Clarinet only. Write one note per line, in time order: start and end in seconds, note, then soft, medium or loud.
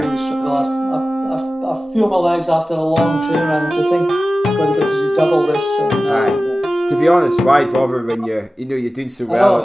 0.04 2.61 C4 medium
2.99 3.37 D4 medium
3.35 3.73 D#4 medium
3.72 4.11 F4 medium
4.09 4.48 G4 medium
4.47 4.85 G#4 loud
4.84 5.21 G4 medium
5.20 5.47 F4 loud
5.46 5.56 A#4 medium
5.54 5.91 G#4 loud
5.92 6.68 G4 loud
6.66 8.15 F4 medium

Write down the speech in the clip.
really struggle. I, I, I, I feel my legs after a long train run to think, God, I've got to do double this. So no, Aye. no. To be honest, why bother when you're you know you're doing so I well know,